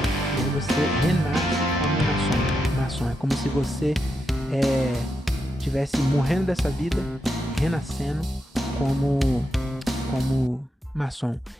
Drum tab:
HH |o-o-o-o---------|o-o-o-o-o-o-o-o-|o-o-o-o-o-o-o-o-|o-o-o-o-o-o-o-o-|
SD |--o-o---oo------|----o-------o---|----o-------o---|----o-------o---|
T1 |-----------o----|----------------|----------------|----------------|
T2 |------------o---|----------------|----------------|----------------|
FT |--------------oo|----------------|----------------|----------------|
BD |o---------------|o-------o-o-----|o-------o-o---o-|--------o-o-----|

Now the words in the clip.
e aí você renasce como um maçom. É, maçom. É como se você é, tivesse morrendo dessa vida e renascendo como como maçom.